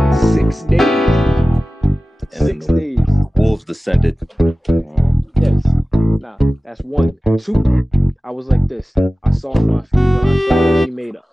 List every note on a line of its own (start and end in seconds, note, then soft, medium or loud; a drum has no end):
0.00 0.14 C#2 medium
0.00 0.12 A3 loud
0.00 0.24 C#4 medium
0.00 0.24 E4 loud
0.00 0.24 F4 medium
0.00 0.12 F#4 loud
0.00 0.11 A4 medium
0.00 0.23 B4 medium
0.12 0.39 A3 medium
0.12 0.39 F#4 medium
0.22 0.35 A1 loud
0.40 0.48 A1 medium
0.69 0.76 G1 medium
0.79 1.26 B3 loud
0.79 1.26 C#4 loud
0.79 1.26 E4 loud
0.79 1.27 G4 loud
1.08 1.21 A1 medium
1.26 1.33 D#1 loud
1.37 1.57 E1 medium
1.83 1.91 G1 medium
2.22 muted fretless electric bass stroke soft
2.40 2.48 D2 medium
2.51 muted fretless electric bass stroke soft
2.69 2.76 E2 medium
2.97 3.05 E1 medium
3.07 3.20 G1 medium
3.36 3.49 D#1 medium
3.93 4.06 E1 loud
4.22 muted fretless electric bass stroke soft
4.40 4.47 E2 medium
4.69 4.76 E2 medium
4.79 muted fretless electric bass stroke soft
4.97 5.18 E1 medium
5.36 5.57 G1 loud
5.65 5.78 E1 medium
5.93 6.14 A1 medium
6.40 6.48 C#2 medium
6.80 muted fretless electric bass stroke soft
6.98 7.05 E2 medium
7.08 muted fretless electric bass stroke soft
7.26 7.33 A2 medium
7.55 7.62 A1 medium
7.65 7.78 B1 medium
7.93 8.06 F#1 medium
8.51 8.63 F#1 medium
8.79 muted fretless electric bass stroke soft
8.97 9.05 F#2 medium
9.26 9.33 F#1 medium
9.36 muted fretless electric bass stroke soft
9.54 9.75 A1 medium
9.93 10.14 F#1 medium
9.93 10.26 F#4 medium
10.22 10.35 F#1 medium
10.22 10.87 G4 medium
10.50 10.84 E2 loud
10.50 10.87 B3 medium
10.50 10.87 D4 medium
10.50 10.87 G4 medium
10.50 10.87 F#5 medium